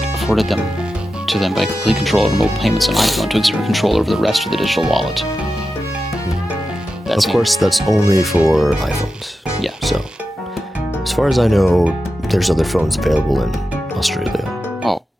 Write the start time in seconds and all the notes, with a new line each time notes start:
Already playing: C#2 C#3 C#4 G#4 C#5
0.03 high conga, low agogo, claves
0.21 F3 F4 A#4 F5, cowbell, high conga, low timbale, short guiro
0.39 F2 F4 G#4, high conga, low agogo, short guiro
0.58 C#3 C#4 C#5, cowbell, high conga, low agogo, long guiro, claves
0.77 F3 F4 F5, high conga
0.95 F#2, cowbell, high conga, low timbale, low agogo, short guiro
1.13 C#4 C#5 C#6, high conga, short guiro
1.32 C#4 G#4, cowbell, high conga, low agogo, long guiro, claves
1.51 G#3 G#4 B4 G#5, high conga
1.69 cowbell, high conga, low timbale, low agogo, short guiro
1.88 C#2 F#3 F#4 F#5, cowbell, high conga, low conga, low agogo, short guiro, claves
2.06 G#4 C#5, cowbell, long guiro
2.25 C#3 C#4 C#5, high conga
2.43 G#1 F#3 F#4 G#4 C#5 F#5, cowbell, high conga, low timbale, low agogo, short guiro, claves
2.61 G#4 B4, high conga, low agogo, short guiro
2.80 B2 B3 B4, cowbell, high conga, long guiro
2.98 F#4 A#4, high conga, low agogo, claves
3.17 D#3 D#4 G#4 D#5, cowbell, high bongo, high conga, low timbale, short guiro
3.35 G#2, high conga, low agogo, short guiro
3.54 B2 B3 B4, cowbell, low bongo, high conga, low agogo, long guiro, claves
3.72 D#3 D#4 D#5, low bongo, high conga
3.91 D#2, cowbell, high conga, low timbale, low agogo, short guiro
4.09 D#4 D#5 D#6, low bongo, high conga, short guiro
4.28 F#4 A#4, cowbell, high conga, low agogo, long guiro, claves
4.46 A#3 A#4 C#5 A#5, high conga
4.64 cowbell, high conga, low timbale, low agogo, short guiro
4.83 A#1 F#3 F#4 F#5, cowbell, high conga, low conga, low agogo, short guiro, claves
5.01 A#4 D#5, cowbell, high conga, low conga, long guiro
5.20 D#3 D#4 D#5, high conga
5.38 C#2 F#3 F#4 A#4 D#5 F#5, cowbell, high conga, low timbale, low agogo, short guiro, claves
5.57 high conga, low agogo, short guiro
5.76 C#3 C#4 G#4 C#5, cowbell, high conga, long guiro
5.94 high conga, low agogo, claves
6.13 F3 F4 A#4 F5, cowbell, high conga, low timbale, short guiro
6.31 F2 F4 G#4, high conga, low agogo, short guiro
6.50 C#3 C#4 C#5, cowbell, high conga, low agogo, long guiro, claves
6.68 F3 F4 F5, high conga
6.87 F#2, cowbell, high conga, low timbale, low agogo, short guiro
7.05 C#4 C#5 C#6, high conga, short guiro
7.24 C#4 G#4, cowbell, high conga, low agogo, long guiro, claves
7.43 G#3 G#4 A#4 C#5 G#5, high conga
7.61 cowbell, high conga, low timbale, low agogo, short guiro
7.79 F#2 F#3 F#4 F#5, cowbell, high conga, low conga, low agogo, short guiro, claves
7.98 G#4 C#5, cowbell, high conga, long guiro
8.16 C#3 C#4 C#5, high conga
8.35 G#2 F#3 F#4 F#5, cowbell, high conga, low timbale, low agogo, short guiro, claves
8.53 B4 D#5, high conga, low agogo, short guiro
8.72 G#1 D#4 F#4 G#4 B4, cowbell, low conga, high timbale, long guiro, claves
8.90 G#1 D#4 F#4 G#4 B4, cowbell, low conga, high timbale, long guiro, claves
9.45 G#1 D#4 F#4 G#4 B4, cowbell, low conga, high timbale, long guiro, claves
9.82 G#1 D#4 F#4 G#4 B4, cowbell, low conga, high timbale, long guiro, claves
10.20 cowbell, high conga, low agogo, claves
10.38 F#3 F#4 A#4, high conga
10.57 cowbell, high conga, low timbale, low agogo
10.75 A#1 D#3 D#4 D#5, cowbell, high conga, low conga, low agogo, claves
10.94 F#3 F#4 A#4, cowbell, high conga, low conga
11.12 F#3 F#4 A#4, high conga
11.31 C#2, cowbell, high conga, low timbale, low agogo, claves
11.49 C#3 C#4 C#5, high conga, low agogo
11.68 C#3 C#4 C#5, cowbell, high conga
11.86 F3 F4 G#4, high conga, low agogo, claves
12.05 cowbell, high conga, low timbale
12.23 G#1 F3 F4 G#4, high conga, low agogo
12.42 cowbell, high conga, low agogo, claves
12.60 F3 F4 G#4, high conga
12.79 F#1, cowbell, high conga, low timbale, low agogo
12.98 C#3 C#4 C#5, high conga
13.16 cowbell, high conga, low agogo, claves
13.35 F#3 F#4 G#4, high conga
13.54 cowbell, high conga, low timbale, low agogo
13.71 F#2 C#3 C#4 C#5, cowbell, high conga, low conga, low agogo, claves
13.90 F#3 F#4 G#4, cowbell, high conga
14.08 F#3 F#4 G#4, high conga
14.27 G#2, cowbell, high conga, low timbale, low agogo, claves
14.45 B2 B3 B4, high conga, low agogo
14.63 B2 B3 B4, cowbell, high conga
14.82 D#3 D#4 F#4, high conga, low agogo, claves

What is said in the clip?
afforded them to them by complete control over mobile payments on iPhone to exert control over the rest of the digital wallet. That's of course, that's only for iPhones. Yeah. So, as far as I know, there's other phones available in Australia. Oh